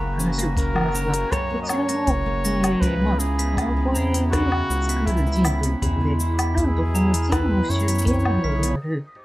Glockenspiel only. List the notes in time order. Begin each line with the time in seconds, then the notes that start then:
0.38 A#6
0.95 A#5
1.33 A#5
1.89 A#6
2.45 A#6
2.83 B5
3.39 B6
3.94 A#5
4.32 B5
4.89 B6
5.45 B6
5.82 B5
6.39 B6
6.95 A#5
7.32 B5
7.88 B6
8.44 B6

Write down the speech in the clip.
話を聞きますが、こちらの、えー、まあ、川越で作るジンということで、なんとこのジンの主原料である